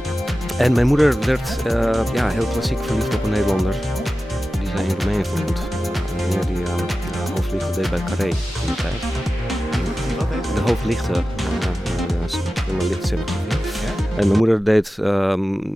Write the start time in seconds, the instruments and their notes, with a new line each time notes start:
Already playing: analog synth pad D#3 G#3 F4 C5, string section F4 C5 G5
0.05 sub bass F2, acid bass D#3, open hi-hat, ride
0.18 cabasa
0.28 acid bass F3, kick, snare, clap, closed hi-hat, ride, cabasa
0.40 acid bass F3, snare, closed hi-hat, cabasa
0.52 sub bass F2, open hi-hat, ride
0.65 acid bass F3, closed hi-hat, cabasa
0.75 acid bass C3, analog synth pad A#3 G4 C5, string section C4, kick, closed hi-hat, ride, cabasa
0.88 ride, cabasa
0.99 sub bass C2, acid bass A#2, cross-stick, open hi-hat, ride
1.12 closed hi-hat, cabasa
1.22 acid bass C3, kick, snare, clap, closed hi-hat, ride, cabasa
1.35 acid bass C3, closed hi-hat, cabasa
1.46 sub bass C2, acid bass C4, open hi-hat, ride
1.54 string section G4
1.58 acid bass C3, cross-stick, snare, closed hi-hat, cabasa
1.69 kick, closed hi-hat, ride, cabasa
1.82 acid bass A#2, ride, cabasa
1.94 sub bass C2, open hi-hat, ride
2.02 string section D5
2.06 acid bass C3, cabasa
2.17 acid bass C3, kick, snare, clap, closed hi-hat, open hi-hat, cabasa
2.30 acid bass C4, closed hi-hat, cabasa
2.41 sub bass C2, acid bass C3, open hi-hat, ride
2.53 snare, closed hi-hat, cabasa
2.64 acid bass A#2, kick, closed hi-hat, ride, cabasa
2.77 ride, cabasa
2.88 sub bass C2, acid bass C3, cross-stick, open hi-hat, ride
3.01 acid bass C3, cross-stick, closed hi-hat, cabasa
3.12 acid bass C4, kick, snare, clap, closed hi-hat, ride, cabasa
3.24 acid bass C3, snare, closed hi-hat, cabasa
3.35 sub bass C2, open hi-hat, ride
3.48 acid bass A#2, snare, closed hi-hat, cabasa
3.59 kick, closed hi-hat, ride, cabasa
3.72 acid bass C3, cabasa
3.83 sub bass C2, acid bass C3, open hi-hat, ride
3.95 acid bass C4, cabasa
4.06 acid bass C3, kick, snare, clap, closed hi-hat, ride, cabasa
4.19 snare, closed hi-hat, cabasa
4.29 sub bass C2, acid bass A#2, open hi-hat, ride
4.42 closed hi-hat, cabasa
4.54 acid bass F3, analog synth pad G#3 F4 C5, string section F4, kick, closed hi-hat, ride, cabasa
4.65 acid bass F3, ride, cabasa
4.77 sub bass F2, acid bass F4, cross-stick, open hi-hat, ride
4.90 acid bass F3, closed hi-hat, cabasa
4.95 string section C5
5.01 kick, snare, clap, closed hi-hat, ride, cabasa
5.13 acid bass D#3, closed hi-hat, cabasa
5.24 sub bass F2, open hi-hat, ride
5.37 acid bass F3, string section G5, cross-stick, snare, closed hi-hat, cabasa
5.48 acid bass F3, kick, closed hi-hat, ride, cabasa
5.61 acid bass F4, ride, cabasa
5.72 sub bass F2, acid bass F3, open hi-hat, ride
5.84 cabasa
5.95 acid bass D#3, kick, snare, clap, closed hi-hat, open hi-hat, cabasa
6.08 closed hi-hat, cabasa
6.19 sub bass F2, acid bass F3, open hi-hat, ride
6.31 acid bass F3, snare, closed hi-hat, cabasa
6.42 acid bass F4, analog synth pad D5, kick, closed hi-hat, ride, cabasa
6.55 acid bass F3, ride, cabasa
6.66 sub bass F2, cross-stick, open hi-hat, ride
6.78 acid bass D#3, cross-stick, closed hi-hat, cabasa
6.89 kick, snare, clap, closed hi-hat, ride, cabasa
7.02 acid bass F3, snare, closed hi-hat, cabasa
7.13 sub bass F2, acid bass F3, open hi-hat, ride
7.26 acid bass F4, cross-stick, snare, closed hi-hat, cabasa
7.36 acid bass F3, kick, closed hi-hat, ride, cabasa
7.49 cabasa
7.60 sub bass F2, acid bass D#3, open hi-hat, ride
7.73 cabasa
7.84 acid bass F3, kick, snare, clap, closed hi-hat, ride, cabasa
7.97 acid bass F3, snare, closed hi-hat, cabasa
8.08 sub bass F2, acid bass F4, snare, open hi-hat, ride
8.20 acid bass F3, closed hi-hat, cabasa
8.31 acid bass C3, analog synth pad D#3 A#3 G4 C5, kick, closed hi-hat, crash, ride, downlifter
8.44 ride
8.55 sub bass C2, acid bass A#2, cross-stick, open hi-hat, ride
8.68 acid bass C4, snare, closed hi-hat
8.79 kick, snare, clap, closed hi-hat, ride
8.91 acid bass C3, closed hi-hat
9.02 sub bass C2, acid bass A#3, open hi-hat, ride
9.15 acid bass C3, cross-stick, snare, closed hi-hat
9.26 kick, closed hi-hat, ride
9.39 acid bass A#2, ride
9.50 sub bass C2, acid bass C4, snare, open hi-hat, ride
9.73 acid bass C3, kick, snare, clap, closed hi-hat, open hi-hat
9.86 acid bass A#3, closed hi-hat
9.97 sub bass G1, acid bass C3, snare, open hi-hat, ride
10.09 snare, closed hi-hat
10.21 acid bass A#2, kick, closed hi-hat, ride
10.33 acid bass C4, ride
10.44 sub bass C2, cross-stick, open hi-hat, ride
10.57 acid bass C3, cross-stick, snare, closed hi-hat
10.67 acid bass A#3, kick, snare, clap, closed hi-hat
10.80 acid bass C3, snare, closed hi-hat
10.91 sub bass C2, open hi-hat, ride
11.03 acid bass A#2, cross-stick, snare, closed hi-hat
11.15 acid bass C4, kick, snare, closed hi-hat, ride
11.28 snare
11.39 sub bass C2, acid bass C3, snare, open hi-hat, ride
11.51 acid bass A#3, snare, ride
11.62 acid bass C3, kick, clap, closed hi-hat
11.75 closed hi-hat, ride
11.86 sub bass G1, acid bass A#2, snare, open hi-hat, ride
11.99 acid bass C4, snare, closed hi-hat
12.09 analog synth pad D#3 G#3 F4 C5, kick, closed hi-hat, ride
12.22 acid bass F3, ride
12.33 sub bass F2, acid bass D#4, cross-stick, open hi-hat, ride
12.46 acid bass F3, snare, closed hi-hat
12.57 kick, snare, clap, closed hi-hat, ride
12.69 acid bass D#3, closed hi-hat
12.80 sub bass F2, acid bass F4, open hi-hat, ride
12.93 cross-stick, snare, closed hi-hat
13.04 acid bass F3, kick, closed hi-hat, ride
13.17 acid bass D#4, ride
13.28 sub bass F2, acid bass F3, snare, open hi-hat, ride
13.51 acid bass D#3, kick, snare, clap, closed hi-hat, open hi-hat
13.64 acid bass F4, closed hi-hat
13.75 sub bass F1, snare, open hi-hat, ride
13.87 acid bass F3, snare, closed hi-hat
13.99 analog synth pad D#4, acid bass D#4, kick, closed hi-hat, ride
14.11 acid bass F3, ride
14.22 sub bass F2, cross-stick, open hi-hat, ride
14.35 acid bass D#3, cross-stick, snare, closed hi-hat